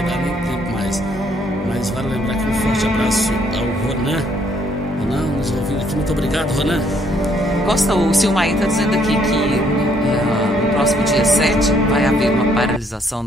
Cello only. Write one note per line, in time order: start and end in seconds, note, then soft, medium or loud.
0.00 0.73 F3 medium
0.72 1.97 G3 medium
1.98 3.86 A3 loud
5.81 7.13 D#3 medium
7.12 7.76 F3 medium
7.74 8.41 G3 medium
8.39 9.69 A3 loud
9.70 12.76 A3 medium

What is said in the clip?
dar nem tempo mais. Mas vale lembrar aqui um forte abraço ao Ronan. Ronan, nos ouvindo aqui, muito obrigado, Ronan. Costa, o Silmaí está dizendo aqui que no, uh, no próximo dia 7 vai haver uma paralisação